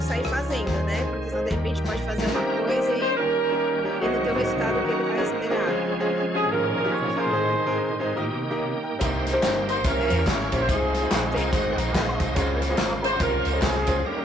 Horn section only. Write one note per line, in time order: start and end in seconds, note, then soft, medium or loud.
0.00 0.63 C#4 medium
0.00 0.63 F4 medium
0.00 0.25 A#4 medium
0.25 0.50 C#5 medium
0.50 1.30 D#4 medium
0.50 1.30 G#4 medium
0.50 1.34 C5 medium
3.02 3.17 C5 loud
3.17 3.97 C#4 medium
3.17 3.82 G4 medium
3.17 3.80 A#4 loud
3.84 4.01 G4 medium
4.00 4.43 D#4 medium
4.00 4.41 F#4 medium
4.42 5.48 D#4 medium
4.42 5.47 F#4 medium
6.35 6.51 G#4 medium
6.51 7.31 C#4 medium
6.51 7.31 F4 medium
6.51 6.93 A#4 loud
6.92 7.18 C#5 loud
7.17 7.98 D#4 medium
7.17 7.98 G#4 medium
7.17 8.01 C5 loud
9.69 9.84 C5 loud
9.85 10.65 C#4 medium
9.85 10.26 E4 medium
9.85 10.26 A#4 loud
10.27 10.66 E4 medium
10.27 10.66 A#4 medium
10.27 10.61 C#5 loud
10.62 10.70 C5 loud
10.70 11.50 D#4 medium
10.70 11.50 F4 medium
10.70 11.49 G#4 medium
13.05 13.20 C5 loud
13.21 13.61 F4 medium
13.21 13.62 A#4 loud
13.62 14.01 C4 medium
13.62 14.01 F4 medium
13.62 14.04 G#4 loud
14.04 14.24 A#3 medium
14.04 14.24 C#4 medium
14.04 14.24 G4 medium